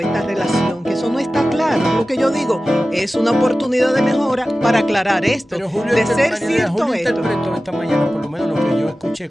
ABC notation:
X:1
M:4/4
L:1/8
Q:1/4=183
K:none
V:1 name="Nylon-string guitar"
[E,,B,,E,^G,B,E] [E,G,B,E] [E,G,B,E] [E,,B,,E,G,B,E] z [E,G,B,E] [E,G,B,E]2 | [E,,B,,E,^G,B,E] [E,B,E] [E,G,B,E] [E,,B,,E,G,B,E] z [E,G,B,E] [E,G,B,E]2 | [D,F,A,DE] [A,D] z [A,DE] [D,F,A,DE] [A,DE] z [A,DE] | [D,F,A,DE] [A,DE] z [A,DE] [D,F,A,DE] [A,DE] z [A,DE] |
z3 [E,^G,B,E] [E,,B,,E,G,B,E]2 z [E,G,B,E] | z3 [E,^G,B,E] [E,,B,,E,G,B,E]2 z [E,G,B,E] | [D,F,A,DE] [A,DE] z [A,DE] [D,F,A,DE] [A,DE] z [A,DE] |]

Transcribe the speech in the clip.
esta relación, que eso no está claro, es lo que yo digo, es una oportunidad de mejora para aclarar esto. Pero Julio, de inter- ser cierto Julio esto. interpretó esta mañana, por lo menos lo que yo escuché